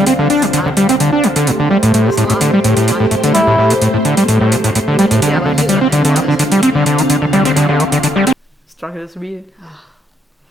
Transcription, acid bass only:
0.07 C4
0.19 D3
0.30 D4
0.42 E3
0.53 D3
0.66 D3
0.77 G3
0.89 C4
1.00 D3
1.13 D4
1.24 E3
1.36 D3
1.47 A2
1.59 D3
1.71 G3
1.83 A2
1.94 A2
2.06 B2
2.18 A2
2.30 A2
2.41 D3
2.53 G3
2.64 A2
2.77 A2
2.88 B2
3.00 A2
3.11 A2
3.24 D3
3.35 G3
3.47 A2
3.58 A2
3.70 B2
3.82 A2
3.94 A2
4.05 D3
4.17 G3
4.28 A2
4.41 A2
4.52 B2
4.64 A2
4.75 A2
4.88 D3
4.99 G3
5.11 A2
5.22 D3
5.34 E3
5.46 D3
5.58 D3
5.69 G3
5.81 C4
5.92 D3
6.05 D3
6.16 E3
6.28 D3
6.39 D3
6.52 G3
6.63 C4
6.75 D3
6.86 D3
6.99 E3
7.10 D3
7.22 D3
7.33 G3
7.45 C4
7.57 D3
7.69 D3
7.80 E3
7.92 D3
8.03 D3
8.16 G3
8.27 C4

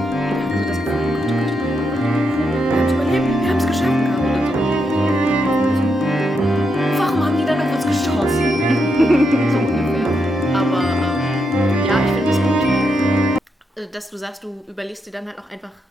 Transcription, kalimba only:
0.12 C4
0.31 D4
0.50 D#4
0.68 F4
0.86 G4
1.04 D4
1.23 D#4
1.41 D4
1.60 C4
1.78 D4
1.97 C4
2.15 D4
2.34 D#4
2.53 G4
2.71 F4
2.89 C4
3.07 D#4
3.26 D4
3.44 C4
3.63 D4
3.81 C4
3.99 D4
4.18 D4
4.36 F4
4.54 G4
4.72 C4
4.90 D#4
5.09 D4
5.27 C4
5.45 D4
5.64 C4
5.83 D4
6.01 D#4
6.20 G4
6.38 G4
6.56 D4
6.74 F4
6.93 D4
7.11 C4
7.30 D4
7.47 B3
7.66 C4
7.85 D4
8.03 F4
8.22 G4
8.40 D4
8.58 D#4
8.77 D4
8.95 C4
9.14 D4
9.32 C4
9.50 D4
9.69 D#4
9.87 G4
10.05 F4
10.24 C4
10.42 D#4
10.60 D4
10.78 C4
10.97 D4
11.15 C4
11.34 D4
11.52 D4
11.71 F4
11.90 G4
12.08 C4
12.26 D#4
12.45 D4
12.63 C4
12.81 D4
12.99 C4
13.17 D4

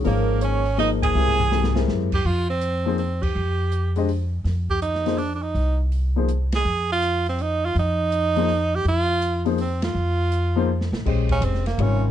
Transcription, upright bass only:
0.05 G#1
1.15 C2
1.88 F#2
2.25 F2
3.35 F2
4.44 F2
5.55 C2
6.65 F2
7.75 F2
8.85 F2
9.94 F2
10.92 C2
11.05 A#1
11.41 F1
11.78 G#1

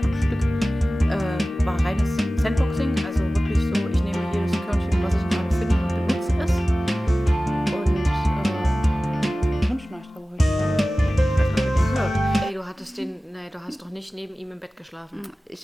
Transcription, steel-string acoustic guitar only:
4.13 F3 G3 C4 F4 A4
4.51 G3 C4 F4 A4
4.91 F3 G3 C4 F4 A4
5.30 G3 C4 F4 A4
5.50 C4 F4 A4
5.70 F3 G3 C4 F4 A4
6.09 G3 C4 F4 A4
6.28 C4 F4 A4
6.48 F3 G3 C4 F4 A4
6.88 G3 C4 F4 A4
7.07 C4 F4 A4
7.26 D3 A3 D4 F4 A4
7.66 A3 D4 F4 A4
7.86 D4 F4 A4
8.05 D3 A3 D4 F4 A4
8.44 A3 D4 F4 A4
8.83 D3 A3 D4 F4 A4
9.22 A3 D4 F4 A4
9.42 D4 F4 A4

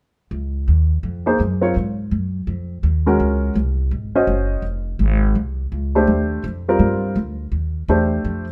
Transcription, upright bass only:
0.31 C#2
0.68 D#2
1.03 F2
1.40 F#2
1.76 G#2
2.11 F#2
2.47 F2
2.83 D#2
3.20 C#2
3.56 C2
3.91 G#1
4.27 F#1
4.62 F1
4.99 G#1
5.35 C2
5.72 C#2
6.07 D#2
6.44 F2
6.79 G2
7.16 D2
7.52 D#2
7.88 E2
8.25 F2

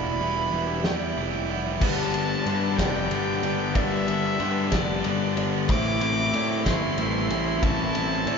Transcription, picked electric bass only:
Already playing: E1
0.52 E1
0.85 E2
1.17 F1
1.81 G1
2.46 G2
2.78 F1
3.10 G1
3.43 G1
3.75 G1
4.40 G2
4.72 F1
5.05 G1
5.37 G1
5.69 A1
6.34 A2
6.65 G1
6.98 A1
7.30 A1
7.62 A1
8.26 A2

